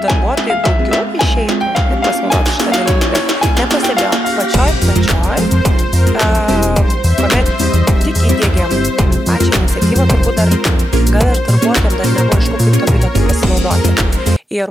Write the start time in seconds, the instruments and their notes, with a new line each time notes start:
Already playing: riser
0.08 synth pluck G#3 C4 F4 G#4, grand piano G#5, kick, snare, closed hi-hat
0.37 synth pluck G#3 C4 F4 G#4, snare, closed hi-hat
0.50 grand piano F5
0.64 grand piano E5, kick, snare, closed hi-hat
0.79 synth pluck G#3 C4 F4 G#4
0.91 grand piano E5, snare, closed hi-hat
1.19 synth pluck G#3 C4 F4 G#4, grand piano G#5, kick, snare, closed hi-hat
1.48 synth pluck G#3 C4 F4 G#4, snare, closed hi-hat
1.61 grand piano G5
1.75 grand piano F5, kick, snare, closed hi-hat
1.90 synth pluck G#3 C4 F4 G4
2.02 synth pluck A#3 C#4 F4 G#4, grand piano F5, snare, closed hi-hat
2.30 grand piano G#5, kick, snare, closed hi-hat, shaker
2.46 snare, shaker
2.59 synth pluck A#3 C#4 F4 G#4, snare, open hi-hat, shaker
2.72 grand piano F5, snare, shaker
2.86 grand piano C#5, kick, snare, closed hi-hat, shaker
3.01 synth pluck A#3 C#4 F4 G#4, snare, shaker
3.14 grand piano C#5, snare, open hi-hat, shaker
3.29 snare, shaker
3.41 synth pluck A#3 C#4 F4 G#4, grand piano G#5, kick, snare, closed hi-hat, shaker
3.56 snare, shaker
3.71 synth pluck A#3 C#4 F4 G#4, snare, open hi-hat, shaker
3.83 grand piano G5, snare, shaker
3.97 grand piano F5, snare, closed hi-hat, shaker
4.12 synth pluck A#3 C#4 F4 G#4, snare, shaker
4.25 grand piano F5, open hi-hat, shaker
4.40 shaker
4.54 analog synth bass F1, synth pluck G#3 C4 F4 G#4 C5, kick, closed hi-hat, crash, impact, shaker
4.68 closed hi-hat, shaker
4.82 analog synth bass F2, supersaw synth A#4, open hi-hat, shaker
4.96 analog synth bass F2, synth pluck G#3 C4 F4 G#4 C5, closed hi-hat, shaker
5.09 analog synth bass F1, kick, snare, clap, closed hi-hat, shaker
5.23 supersaw synth C5, closed hi-hat, shaker
5.37 analog synth bass F2, synth pluck G#3 C4 F4 G#4 C5, open hi-hat, shaker
5.51 analog synth bass F2, supersaw synth C5, closed hi-hat, shaker
5.65 analog synth bass F1, synth pluck G#3 C4 F4 G#4 C5, kick, closed hi-hat, shaker
5.79 closed hi-hat, shaker
5.93 analog synth bass F2, supersaw synth A#4, open hi-hat, shaker
6.07 synth pluck G#3 C4 F4 G#4 C5, closed hi-hat, shaker
6.20 analog synth bass F2, kick, snare, clap, closed hi-hat, shaker
6.35 closed hi-hat, shaker
6.48 analog synth bass E1, synth pluck G3 C4 E4 G4 C5, open hi-hat, shaker
6.63 closed hi-hat, shaker
6.76 supersaw synth C5, kick, closed hi-hat, shaker
6.90 closed hi-hat, shaker
7.04 analog synth bass E2, supersaw synth E5, open hi-hat, shaker
7.18 analog synth bass E2, synth pluck G3 C4 E4 G4 C5, closed hi-hat, shaker
7.31 analog synth bass E1, supersaw synth C5, kick, snare, clap, closed hi-hat, shaker
7.46 closed hi-hat, shaker
7.59 analog synth bass E2, synth pluck G3 C4 E4 G4 C5, supersaw synth D#5, open hi-hat, shaker
7.73 analog synth bass E2, closed hi-hat, shaker
7.87 analog synth bass E1, synth pluck G3 C4 E4 G4 C5, supersaw synth E5, kick, closed hi-hat, shaker
8.01 closed hi-hat, shaker
8.15 analog synth bass E2, open hi-hat, shaker
8.29 synth pluck G3 C4 E4 G4 C5, supersaw synth E5, closed hi-hat, shaker
8.43 analog synth bass E2, supersaw synth C5, kick, snare, clap, closed hi-hat, shaker
8.57 closed hi-hat, shaker
8.71 analog synth bass G1, synth pluck G3 C4 E4 G4 C5, open hi-hat, shaker
8.85 closed hi-hat, shaker
8.98 analog synth bass F1, synth pluck G#3 C4 F4 G#4 C5, kick, closed hi-hat, shaker
9.12 closed hi-hat, shaker
9.26 analog synth bass F2, supersaw synth A#4, open hi-hat, shaker
9.40 analog synth bass F2, synth pluck G#3 C4 F4 G#4 C5, closed hi-hat, shaker
9.53 analog synth bass F1, kick, snare, clap, closed hi-hat, shaker
9.68 supersaw synth C5, closed hi-hat, shaker
9.82 analog synth bass F2, synth pluck G#3 C4 F4 G#4 C5, open hi-hat, shaker
9.96 analog synth bass F2, supersaw synth C5, closed hi-hat, shaker
10.10 analog synth bass F1, synth pluck G#3 C4 F4 G#4 A#4, kick, closed hi-hat, shaker
10.23 closed hi-hat, shaker
10.37 analog synth bass F2, supersaw synth A#4, open hi-hat, shaker
10.51 synth pluck G#3 C4 F4 G#4 C5, closed hi-hat, shaker
10.65 analog synth bass F2, kick, snare, clap, closed hi-hat, shaker
10.79 closed hi-hat, shaker
10.93 analog synth bass A#1, synth pluck A#3 C#4 F4 G#4 A#4, open hi-hat, shaker
11.07 closed hi-hat, shaker
11.20 supersaw synth C5, kick, closed hi-hat, shaker
11.34 closed hi-hat, shaker
11.48 analog synth bass A#2, supersaw synth C#5, open hi-hat, shaker
11.62 analog synth bass A#2, synth pluck A#3 C#4 F4 G#4 C#5, closed hi-hat, shaker
11.75 analog synth bass A#1, supersaw synth A#4, kick, snare, clap, closed hi-hat, shaker
11.90 closed hi-hat, shaker
12.03 analog synth bass A#2, synth pluck A#3 C#4 F4 G#4 C5, supersaw synth C5, open hi-hat, shaker
12.18 analog synth bass A#2, closed hi-hat, shaker
12.31 analog synth bass A#1, synth pluck A#3 C#4 F4 G#4 A#4, supersaw synth C#5, kick, closed hi-hat, shaker
12.46 closed hi-hat, shaker
12.59 analog synth bass A#2, open hi-hat, shaker
12.73 synth pluck A#3 C#4 F4 G#4 A#4, supersaw synth C#5, closed hi-hat, shaker
12.87 analog synth bass A#2, supersaw synth A#4, kick, closed hi-hat, high tom, shaker
13.02 closed hi-hat, shaker
13.14 analog synth bass G1, synth pluck A#3 C#4 F4 G#4 A#4, supersaw synth G#4, mid tom, open hi-hat, shaker
13.29 closed hi-hat, floor tom, shaker
13.42 analog synth bass F1, synth pluck G#3 C4 F4 G#4 C5, kick, crash
13.57 closed hi-hat, shaker
13.71 analog synth bass F2, supersaw synth A#4, open hi-hat, shaker
13.84 analog synth bass F2, synth pluck G#3 C4 F4 G#4 C5, closed hi-hat, shaker
13.98 analog synth bass F1, kick, snare, clap, closed hi-hat, shaker
14.12 supersaw synth C5, closed hi-hat, shaker
14.26 analog synth bass F2, synth pluck G#3 C4 F4 G#4 C5, open hi-hat, shaker